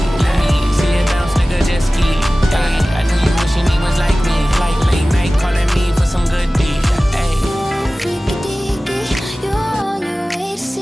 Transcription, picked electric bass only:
0.00 0.12 A1 medium
0.17 0.33 A1 medium
0.38 0.53 D2 medium
0.58 0.74 D2 medium
0.79 1.10 F2 medium
1.20 1.36 E1 loud
1.40 1.56 E1 medium
1.61 1.77 E1 loud
1.80 1.97 F#1 medium
2.02 2.18 G1 medium
2.22 2.38 G1 medium
2.43 2.75 G1 loud
2.84 3.00 A1 medium
3.05 3.21 A1 medium
3.26 3.42 A1 loud
3.46 3.63 C#2 medium
3.68 3.84 D2 medium
3.87 4.04 D2 medium
4.09 4.41 D2 loud
4.51 4.67 G1 medium
4.71 4.87 G1 medium
4.92 5.08 G1 loud
5.12 5.29 G1 medium
5.34 5.51 G1 medium
5.54 5.71 G1 medium
5.75 5.92 G1 medium
5.97 6.13 G1 medium
6.17 6.34 E1 medium
6.38 6.55 G1 medium
6.59 6.76 B1 medium
6.80 6.97 G1 medium
7.01 7.18 G1 medium
7.22 7.39 G1 medium
7.43 7.60 G1 medium
7.65 7.81 D2 medium
7.85 8.02 G1 medium
8.06 8.23 G1 medium
8.27 8.44 F1 medium
8.48 8.64 B1 medium
8.69 8.86 B1 medium
8.90 9.07 B1 medium
9.11 9.28 B1 medium
9.32 9.49 B1 medium
9.53 9.70 A1 medium
9.74 9.82 B1 medium

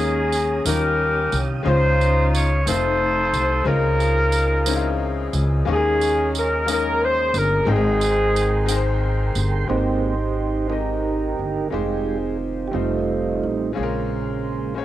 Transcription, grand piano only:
0.00 0.62 D#3 medium
0.00 0.49 G#3 medium
0.00 0.49 A#3 medium
0.00 0.50 C#4 medium
0.00 0.50 D#4 medium
0.00 0.54 A#4 medium
0.65 1.62 D#3 medium
0.65 0.72 F#3 soft
0.65 1.49 C#4 medium
0.65 1.50 D#4 medium
0.65 1.50 F4 medium
0.65 1.51 A#4 medium
0.71 1.52 G3 medium
1.63 2.62 C#3 medium
1.63 2.48 G#3 medium
1.63 2.49 C#4 medium
1.63 2.49 D#4 medium
1.63 2.50 F4 medium
1.67 2.50 C5 medium
2.66 3.50 A3 medium
2.66 3.50 C4 medium
2.66 3.51 D#4 medium
2.66 3.51 F4 medium
2.66 2.74 A#4 medium
2.75 3.55 C5 medium
3.64 4.63 C#3 medium
3.64 4.49 G#3 medium
3.64 4.50 C4 medium
3.64 4.50 C#4 medium
3.64 4.51 D#4 medium
3.64 4.51 A#4 medium
4.66 5.50 G#3 medium
4.66 5.50 C4 medium
4.66 5.51 C#4 medium
4.66 5.51 D#4 medium
4.66 4.74 E4 medium
4.76 5.55 F4 medium
5.65 6.64 D#3 medium
5.65 6.50 G#3 medium
5.65 6.51 A#3 medium
5.65 6.52 C#4 medium
5.65 6.52 D#4 medium
5.65 5.75 G#4 medium
5.76 6.56 A#4 medium
6.65 7.51 G#3 medium
6.65 7.51 A#3 medium
6.65 7.52 C#4 medium
6.65 7.52 D#4 medium
6.65 7.53 D#5 medium
7.65 8.65 G#2 medium
7.65 8.51 G#3 medium
7.65 8.52 C4 medium
7.65 8.52 D#4 medium
7.65 7.75 G#4 medium
7.65 8.53 G5 medium
7.76 8.57 A#4 medium
8.66 9.52 G#3 medium
8.66 9.53 C4 medium
8.66 9.53 D#4 medium
8.66 8.76 A#4 medium
8.66 9.54 G5 medium
8.76 9.57 C5 medium
9.67 10.67 G#2 soft
9.67 10.53 G#3 medium
9.67 10.54 C4 medium
9.67 10.54 D#4 medium
9.67 10.55 G4 medium
9.67 9.77 B4 medium
9.77 10.59 C5 medium
10.68 11.55 G#3 soft
10.68 11.55 C4 soft
10.68 11.56 D#4 soft
10.68 11.56 G4 soft
10.68 11.57 D#5 medium
11.70 12.56 G#3 medium
11.70 12.57 D#4 medium
11.70 12.57 F4 medium
11.70 12.58 G4 medium
11.70 12.58 C5 medium
12.71 13.58 A3 medium
12.71 13.58 C4 soft
12.71 13.59 D#4 soft
12.71 13.59 F4 soft
12.75 13.60 C5 medium
13.73 14.73 A#2 medium
13.73 14.60 G#3 medium
13.73 14.60 C4 medium
13.73 14.61 C#4 medium
13.73 14.61 F4 medium
13.73 13.83 G#4 medium
13.83 14.65 A#4 medium
14.74 14.84 G#3 medium
14.74 14.84 C#4 medium
14.74 14.84 F4 medium
14.74 14.84 C5 medium
14.74 14.84 C#5 medium

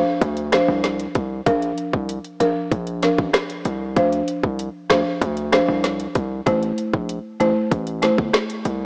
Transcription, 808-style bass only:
0.21 0.60 D2 loud
0.68 1.07 C2 loud
1.15 1.41 C2 medium
1.46 1.72 A#1 loud
1.93 2.19 C2 medium
2.40 2.53 A#1 medium
2.71 3.10 A#1 loud
3.18 3.31 A1 medium
3.65 3.98 C2 loud
3.96 4.22 D2 loud
4.43 4.69 C2 medium
4.90 5.03 D2 loud
5.22 5.60 D2 loud
5.68 6.07 C2 medium
6.15 6.41 C2 loud
6.47 6.72 A1 loud
6.93 7.19 A#1 medium
7.40 7.53 A1 loud
7.72 8.10 A1 loud
8.18 8.31 G1 medium
8.65 8.85 C2 medium

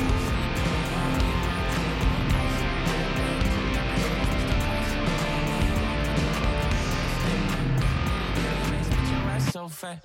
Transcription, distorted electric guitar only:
0.08 0.34 F2 loud
0.08 0.36 C3 loud
0.08 0.37 F3 loud
0.36 0.62 F2 medium
0.36 0.63 C3 medium
0.36 0.64 F3 medium
0.63 0.90 F2 medium
0.63 0.91 C3 loud
0.63 0.92 F3 loud
0.91 1.18 F2 medium
0.91 1.19 C3 medium
0.91 1.19 F3 medium
1.19 1.46 F2 loud
1.19 1.47 C3 loud
1.19 1.48 F3 loud
1.47 1.74 F2 medium
1.47 1.75 C3 loud
1.47 1.76 F3 loud
1.75 2.01 F2 medium
1.75 2.02 C3 medium
1.75 2.03 F3 loud
2.03 2.29 F2 medium
2.03 2.28 C3 medium
2.03 2.29 F3 loud
2.30 2.56 C3 loud
2.30 2.57 G3 loud
2.30 2.58 C4 loud
2.57 2.84 C3 medium
2.57 2.85 G3 medium
2.57 2.86 C4 loud
2.85 3.12 C3 medium
2.85 3.13 G3 medium
2.85 3.14 C4 loud
3.13 3.39 C3 medium
3.13 3.40 G3 loud
3.13 3.41 C4 loud
3.40 3.66 C3 loud
3.40 3.67 G3 loud
3.40 3.69 C4 loud
3.67 3.93 C3 medium
3.67 3.95 G3 loud
3.67 3.95 C4 loud
3.94 4.21 C3 medium
3.94 4.23 G3 loud
3.94 4.24 C4 loud
4.23 4.49 C3 medium
4.23 4.50 G3 medium
4.23 4.50 C4 loud
4.50 4.77 D3 loud
4.50 4.78 A3 loud
4.50 4.79 D4 loud
4.78 5.04 D3 medium
4.78 5.05 A3 medium
4.78 5.06 D4 medium
5.05 5.31 D3 medium
5.05 5.33 A3 medium
5.05 5.33 D4 loud
5.32 5.60 D3 medium
5.32 5.61 A3 medium
5.32 5.61 D4 loud
5.61 5.87 D3 medium
5.61 5.88 A3 medium
5.61 5.89 D4 loud
5.88 6.14 D3 medium
5.88 6.15 A3 loud
5.88 6.16 D4 medium
6.15 6.42 D3 medium
6.15 6.43 A3 medium
6.15 6.44 D4 medium
6.43 6.69 D3 medium
6.43 6.70 A3 medium
6.43 6.70 D4 medium
6.70 7.24 F2 loud
6.70 7.25 C3 loud
6.70 7.26 F3 loud
7.25 7.52 G2 medium
7.25 7.53 D3 loud
7.25 7.53 G3 medium
7.53 7.76 F2 medium
7.53 7.76 C3 medium
7.80 8.35 F2 medium
7.80 8.36 C3 medium
7.80 8.36 F3 loud
8.36 8.63 D3 loud
8.36 8.63 A3 loud
8.36 8.64 D4 loud
8.64 8.86 F2 medium
8.64 8.86 C3 medium
8.91 9.18 F2 loud
8.91 9.18 C3 loud
8.91 9.19 F3 loud
9.19 9.41 F2 medium
9.19 9.41 C3 medium
9.46 9.53 G2 medium
9.46 9.53 D3 medium
9.46 9.53 G3 loud

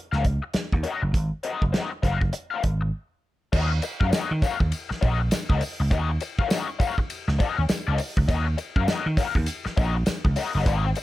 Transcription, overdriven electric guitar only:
0.12 0.23 C#4 medium
0.12 0.24 F#4 medium
0.12 0.24 A#4 medium
0.12 0.23 F5 medium
0.24 muted overdriven electric guitar stroke soft
0.42 muted overdriven electric guitar stroke soft
0.54 muted overdriven electric guitar stroke soft
0.73 muted overdriven electric guitar stroke soft
0.83 1.01 C#4 medium
0.83 1.01 F#4 medium
0.83 1.01 A#4 medium
0.83 1.01 D#5 medium
1.02 muted overdriven electric guitar stroke soft
1.43 1.61 C4 medium
1.43 1.61 F#4 medium
1.43 1.61 A#4 medium
1.43 1.62 D#5 medium
1.73 1.90 C4 medium
1.73 1.91 F#4 medium
1.73 1.90 A#4 medium
1.73 1.89 D#5 medium
1.91 muted overdriven electric guitar stroke soft
2.03 2.17 C4 medium
2.03 2.17 F#4 medium
2.03 2.17 A#4 medium
2.03 2.18 F5 medium
2.20 muted overdriven electric guitar stroke soft
2.33 muted overdriven electric guitar stroke soft
2.51 2.62 C4 soft
2.51 2.62 F#4 medium
2.51 2.62 A#4 medium
2.51 2.62 F5 medium
2.63 muted overdriven electric guitar stroke soft
2.81 muted overdriven electric guitar stroke soft
3.52 3.70 C#4 loud
3.52 3.70 F#4 loud
3.52 3.70 A#4 loud
3.52 3.70 D#5 loud
3.71 muted overdriven electric guitar stroke soft
3.83 muted overdriven electric guitar stroke soft
4.00 4.10 C#4 soft
4.00 4.10 F#4 medium
4.00 4.10 A#4 medium
4.00 4.09 F5 medium
4.12 4.29 C#4 medium
4.12 4.30 F#4 medium
4.12 4.30 A#4 medium
4.12 4.30 D#5 loud
4.31 muted overdriven electric guitar stroke soft
4.42 4.56 C#4 medium
4.42 4.56 F#4 medium
4.42 4.56 A#4 medium
4.42 4.56 F5 medium
4.60 muted overdriven electric guitar stroke soft
4.89 muted overdriven electric guitar stroke medium
5.01 5.19 C#4 medium
5.01 5.19 F#4 medium
5.01 5.19 A#4 medium
5.01 5.19 D#5 medium
5.20 muted overdriven electric guitar stroke medium
5.32 muted overdriven electric guitar stroke soft
5.49 5.61 C#4 medium
5.49 5.61 F#4 medium
5.49 5.61 A#4 medium
5.49 5.61 D#5 medium
5.62 muted overdriven electric guitar stroke medium
5.80 muted overdriven electric guitar stroke soft
5.91 6.08 C#4 medium
5.91 6.08 F#4 loud
5.91 6.09 A#4 medium
5.91 6.09 D#5 loud
6.10 muted overdriven electric guitar stroke soft
6.21 muted overdriven electric guitar stroke soft
6.39 6.48 C#4 medium
6.39 6.48 F#4 medium
6.39 6.48 A#4 medium
6.39 6.48 F5 medium
6.51 6.67 C#4 medium
6.51 6.68 F#4 medium
6.51 6.67 A#4 medium
6.51 6.67 D#5 medium
6.68 muted overdriven electric guitar stroke soft
6.79 6.93 C#4 medium
6.79 6.93 F#4 medium
6.79 6.94 A#4 medium
6.79 6.94 F5 medium
6.98 muted overdriven electric guitar stroke soft
7.28 muted overdriven electric guitar stroke soft
7.39 7.61 C#4 medium
7.39 7.58 F#4 medium
7.39 7.57 A#4 loud
7.39 7.56 D#5 loud
7.57 muted overdriven electric guitar stroke soft
7.69 muted overdriven electric guitar stroke soft
7.87 7.98 C#4 medium
7.87 7.99 F#4 medium
7.87 7.99 A#4 medium
7.87 7.99 D#5 loud
7.99 muted overdriven electric guitar stroke soft
8.17 muted overdriven electric guitar stroke soft
8.28 8.45 C#4 loud
8.28 8.46 F#4 medium
8.28 8.46 A#4 loud
8.28 8.45 D#5 loud
8.46 muted overdriven electric guitar stroke soft
8.58 muted overdriven electric guitar stroke soft
8.76 8.86 C#4 soft
8.76 8.86 F#4 medium
8.76 8.85 A#4 medium
8.76 8.85 F5 medium
8.88 9.05 C#4 medium
8.88 9.05 F#4 medium
8.88 9.05 A#4 medium
8.88 9.05 D#5 loud
9.06 muted overdriven electric guitar stroke medium
9.17 9.31 C#4 medium
9.17 9.31 F#4 medium
9.17 9.31 A#4 medium
9.17 9.32 F5 medium
9.35 muted overdriven electric guitar stroke soft
9.65 muted overdriven electric guitar stroke soft
9.77 9.94 C#4 medium
9.77 9.94 F#4 medium
9.77 9.95 A#4 loud
9.77 9.94 D#5 loud
9.95 muted overdriven electric guitar stroke medium
10.07 muted overdriven electric guitar stroke soft
10.25 muted overdriven electric guitar stroke medium
10.36 10.50 C#4 medium
10.36 10.50 F#4 medium
10.36 10.50 A#4 medium
10.36 10.51 D#5 medium
10.55 10.64 C#4 medium
10.55 10.64 F#4 medium
10.55 10.64 A#4 medium
10.55 10.63 D#5 medium
10.66 10.88 C4 loud
10.66 10.85 F#4 loud
10.66 10.85 A#4 loud
10.66 10.84 D#5 loud
10.85 muted overdriven electric guitar stroke soft
10.97 muted overdriven electric guitar stroke soft

